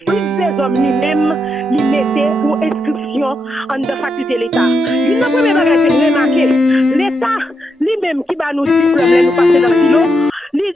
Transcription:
<<
  \new Staff \with { instrumentName = "Steel-string acoustic guitar" } { \time 6/8 \key g \mixolydian \tempo 4. = 58 g4 b4. a8~ | a2~ a8 f'8~ | f'8 e'8 e'8 d'4 e'8~ | e'8 r2 r8 |
r4 f4 a'4 | }
  \new Staff \with { instrumentName = "Cello" } { \time 6/8 \key g \mixolydian r2. | r2. | r8 b8 c'8 d'8 e'8 d'8 | c'4. r4. |
r8 e'8 f'8 f'8 e'8 d'8 | }
>>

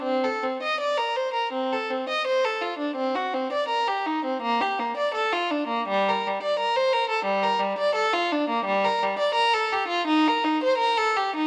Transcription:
\new Staff \with { instrumentName = "Violin" } { \time 4/4 \key g \minor \tempo 4 = 84 c'16 a'16 c'16 ees''16 d''16 bes'16 c''16 bes'16 c'16 a'16 c'16 ees''16 c''16 a'16 f'16 d'16 | c'16 fis'16 c'16 d''16 bes'16 g'16 ees'16 c'16 bes16 g'16 bes16 d''16 a'16 f'16 d'16 bes16 | g16 bes'16 g16 d''16 bes'16 c''16 bes'16 a'16 g16 bes'16 g16 d''16 a'16 f'16 d'16 bes16 | g16 bes'16 g16 d''16 bes'16 a'16 g'16 f'16 ees'16 bes'16 ees'16 c''16 bes'16 a'16 g'16 ees'16 | }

